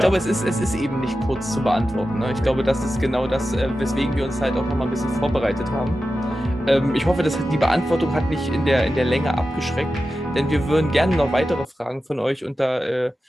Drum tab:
CP |----------------|----------------|----------------|----x-------x---|
T2 |---o------------|---o------------|---o------------|---o------------|
BD |o---o---o---o---|o---o---o---o---|o---o---o---o---|o---o---o---o---|

CP |----x-------x---|
T2 |---o------------|
BD |o---o---o---o---|